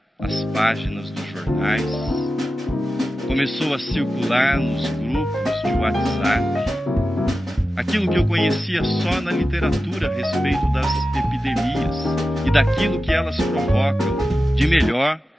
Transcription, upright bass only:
5.14 G#1
5.75 D#2
6.35 G2
6.66 C#3
6.96 F#2
7.26 F#2
7.58 F2
8.19 G#2
8.80 G#2
9.10 D#2
9.41 C#2
9.71 G2
10.02 F#2
10.51 C#3
10.63 C#2
11.24 A#1
11.86 D#2
12.47 G#1
12.77 G1
13.08 D#2
13.39 F2
13.69 G2
14.09 F2
14.20 C#2
14.30 C2
14.79 E2

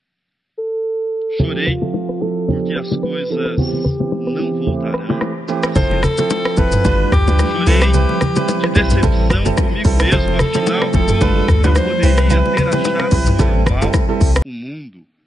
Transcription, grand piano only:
1.39 F3 C4 E4 A4
1.81 F3 C4 A4 E5
2.21 F3 C4 E4 A4
2.48 F3 B3 D4 G4
2.90 F3 B3 D4 G4
3.30 E3 B3 C4 G4
3.57 E3 B3 C4 G4
3.99 E3 B3 C4 G4
4.39 E3 B3 C4 G4
4.66 E3 A3 C4 G4
5.08 E3 A3 C4 G4
5.48 E3 A3 C4 G4
5.75 F3 C4 E4 A4
6.18 F3 C4 E4 A4
6.57 F3 C4 E4 A4
6.85 G3 D4 F4 B4
7.27 G3 D4 F4 B4
7.66 G3 C4 E4 B4
7.94 G3 C4 E4 B4
8.36 G3 C4 E4 B4
8.75 G3 C4 E4 B4
9.03 G3 C4 E4 A4
9.45 G3 C4 E4 A4
9.85 G3 C4 E4 A4
10.12 F3 C4 E4 A4
10.54 F3 C4 E4 A4
10.94 F3 C4 E4 A4
11.21 G3 D4 F4 B4
11.63 G3 D4 F4 B4
12.03 G3 C4 E4 B4
12.30 G3 C4 E4 B4
12.72 G3 C4 E4 B4
13.12 G3 C4 E4 B4
13.39 G3 C4 E4 A4
13.81 G3 C4 E4 A4
14.09 G3 C4 E4 A4

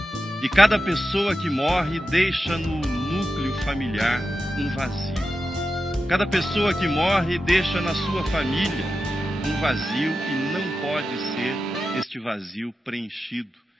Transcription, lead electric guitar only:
Already playing: D5
0.53 E5
2.83 D5
3.58 A5
3.98 G5
5.16 F5
6.35 E5
7.50 D5
8.09 C5
8.25 A5
9.44 G5
9.82 A5
11.75 E5

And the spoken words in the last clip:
E cada pessoa que morre deixa no núcleo familiar um vazio. Cada pessoa que morre deixa na sua família um vazio e não pode ser este vazio preenchido